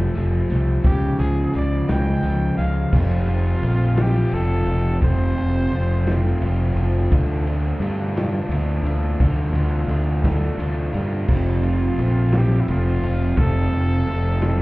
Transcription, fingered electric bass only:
0.16 0.41 F1 medium
0.52 0.76 C2 loud
0.84 1.10 C#2 loud
1.20 1.45 C#2 medium
1.56 1.80 C#2 medium
1.90 2.15 C#2 medium
2.23 2.49 C#2 medium
2.59 2.84 C#2 medium
2.93 3.54 F1 medium
3.63 4.24 A#1 medium
4.33 4.63 F1 medium
4.66 4.97 F1 medium
5.02 5.32 F1 medium
5.37 5.67 F1 medium
5.72 6.32 F1 medium
6.41 6.72 F1 medium
6.76 7.06 F1 medium
7.12 7.72 D2 medium
7.80 8.41 G2 medium
8.49 8.80 D2 medium
8.83 9.14 D2 medium
9.20 9.50 D2 loud
9.53 9.83 D2 loud
9.87 10.48 D2 medium
10.58 10.89 D2 medium
10.95 11.24 G2 medium
11.29 11.89 F1 medium
11.98 12.58 A#1 medium
12.69 12.98 F1 medium
13.03 13.33 F1 medium
13.38 13.67 F1 medium
13.72 14.02 F1 medium
14.07 14.61 F1 medium

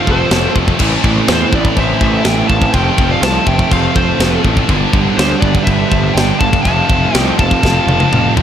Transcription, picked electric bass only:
0.08 0.23 F1 medium
0.31 0.46 F1 loud
0.56 0.71 F1 medium
0.80 0.95 A1 medium
1.04 1.19 A1 medium
1.28 1.44 E2 medium
1.53 1.68 A1 medium
1.77 1.92 A1 medium
2.01 2.17 A1 medium
2.25 2.41 A1 medium
2.50 2.65 A1 medium
2.74 2.89 F1 loud
2.98 3.14 F1 medium
3.22 3.38 C2 loud
3.47 3.62 F1 medium
3.71 3.87 F1 medium
3.96 4.12 F1 medium
4.20 4.35 F1 medium
4.45 4.60 A1 loud
4.69 4.85 G1 loud
4.93 5.09 G1 medium
5.18 5.33 D2 medium
5.42 5.58 G1 medium
5.68 5.83 G1 medium
5.92 6.07 G1 medium
6.15 6.31 G1 medium
6.41 6.56 G1 medium
6.65 6.81 F1 loud
6.90 7.05 F1 medium
7.15 7.30 C2 medium
7.40 7.55 F1 medium
7.63 7.79 F1 medium
7.87 8.03 F1 medium
8.13 8.28 F1 loud
8.37 8.42 F1 medium

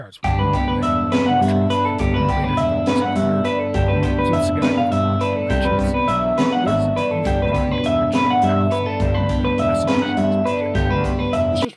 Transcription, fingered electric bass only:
0.25 0.40 G1 medium
0.39 0.62 D2 medium
0.82 1.05 E1 medium
1.40 1.64 G2 medium
2.00 2.15 G1 medium
2.14 2.37 D2 medium
2.57 2.80 E1 medium
3.16 3.39 G2 medium
3.75 3.90 G1 medium
3.89 4.12 D2 medium
4.33 4.56 F1 medium
4.91 5.14 G2 medium
5.50 5.66 C2 medium
5.64 5.87 G2 medium
6.08 6.31 B1 medium
6.66 6.89 G#1 medium
7.26 7.42 G1 medium
7.41 7.63 D2 medium
7.85 8.07 E1 medium
8.42 8.65 G2 medium
9.00 9.18 G1 medium
9.16 9.38 D2 medium
9.59 9.81 E1 medium
10.17 10.39 G2 medium
10.75 10.91 G1 loud
10.90 11.12 D2 medium
11.33 11.56 F1 medium

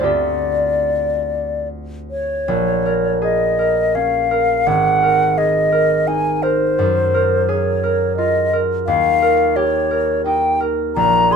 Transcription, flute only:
0.05 1.68 D5 medium
2.11 3.18 C#5 medium
3.24 3.97 D#5 medium
3.95 4.68 F5 medium
4.67 5.39 F#5 medium
5.38 6.09 D#5 medium
6.07 6.44 G#5 medium
6.43 7.51 C5 medium
7.49 8.16 C#5 medium
8.17 8.62 D#5 medium
8.87 9.58 F5 medium
9.56 10.25 C#5 medium
10.26 10.60 G5 medium
10.96 11.34 A#5 medium
11.32 11.36 C6 medium

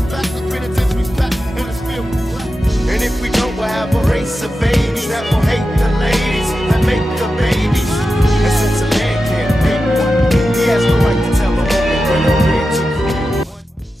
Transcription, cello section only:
0.00 2.43 A#2 soft
2.46 3.75 B2 soft
3.75 5.02 C#3 medium
5.05 7.62 D#3 medium
7.66 8.98 G#2 medium
8.98 10.28 A2 medium
10.30 11.61 A#2 medium
11.63 12.99 D#3 medium
12.99 13.43 D3 medium

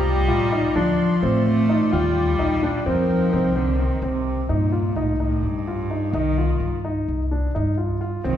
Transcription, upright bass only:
0.00 0.29 C2 medium
0.29 0.66 A1 medium
0.76 0.94 D2 medium
1.23 1.78 A1 medium
1.93 2.40 D#2 medium
2.40 2.76 A#1 medium
2.86 3.04 F2 medium
3.33 3.88 C2 medium
4.02 4.39 C2 medium
4.49 4.87 G2 medium
4.96 5.33 C2 medium
5.43 5.99 G2 medium
6.13 6.51 C2 medium
6.60 6.98 G2 medium
7.08 7.45 C2 medium
7.56 8.11 G2 medium
8.25 8.37 C2 medium

